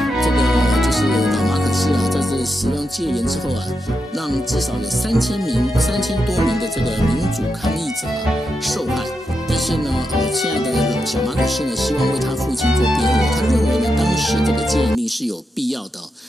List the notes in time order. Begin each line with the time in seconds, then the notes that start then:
Already playing: C#4 C#5
0.09 B1 F#3 B3 D#4 B4 F#5
0.31 B3 D#4 B4
0.72 E4 E5
0.76 G#4
0.92 G#1 F#3 B3 D#4 F#4 D#5 F#5
1.07 B3 D#4 B4
1.22 G#3 B3 G#4
1.36 F#1 F#3 A#3 C#4 F#4 F#5
2.62 F#1 F#2 C#3 F#4 C#5
3.04 F#1 F#2 F#3
3.24 F#1 F#2 C#3
3.46 F#1 F#2 A#3
3.66 F#1 F#2 F#3
3.87 B1 B2 D3 D5
4.30 B1 B2 F#3
4.50 B1 B2 D3
4.70 B1 B2 B3
4.91 B1 B2 F#3
5.12 B1 B2 D#3 G#4 D#5
5.54 B1 B2 G#3
5.75 B1 B2 D#3
5.96 B1 B2 B3
6.16 B1 B2 G#3
6.36 E1 E2 E3 E5
6.78 E1 E2 G#3
6.99 E1 E2 E3
7.20 A1 A2 C#4 G4
7.41 A1 A2 A3 C#5
7.62 D2 A3 F#4 D5
7.86 F#5
8.04 D2 A3 F#4 A4 E5
8.24 D2 A3 F#4 D5
8.45 D2 A3 F#4
8.50 A4
8.65 D2 A3 F#4
8.70 B4
8.86 E1 E2 C4 G4
8.91 C5
9.28 E1 E2 C4 E4 G4 C5
9.48 E1 E2 C4 G4
9.69 E1 E2 C4 G4
9.90 E1 E2 C4 G4 C5
10.11 D2 B3 G4 D5
10.35 F#5
10.52 D2 B3 G4 E5
10.72 D2 B3 G4 D5
10.94 D2 B3 F#4 G4 A4
11.14 D2 B3 G4 B4
11.36 C2 C4 E4 C5
11.77 C2 C4 E4 A4 C5
11.97 C2 C4 E4
12.18 C2 C4 E4 G4
12.38 C2 C4 E4
12.59 D2 A3 D4 F#4 F#5
12.81 A3 D4 A5
13.01 D2 A3 D4 B4 G5
13.21 A3 D4 F#5
13.42 D2 A3 D4 A4 C5
13.63 A3 D4 D5
13.83 D2 A#3 D4 F5
14.05 A#3 D4 A5
14.26 D2 A#3 D4 A#4 G5
14.47 A#3 D4 F5
14.67 D2 A#3 D4 A4 C5
14.88 A#3 D4 C5